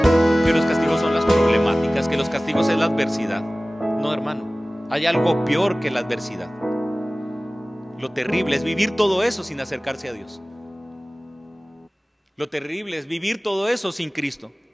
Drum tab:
RD |xxxxxx|------|------|------|
SD |---o--|------|------|------|
BD |oo----|------|------|------|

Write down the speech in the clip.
que los castigos son las problemáticas, que los castigos es la adversidad. No, hermano, hay algo peor que la adversidad. Lo terrible es vivir todo eso sin acercarse a Dios. Lo terrible es vivir todo eso sin Cristo.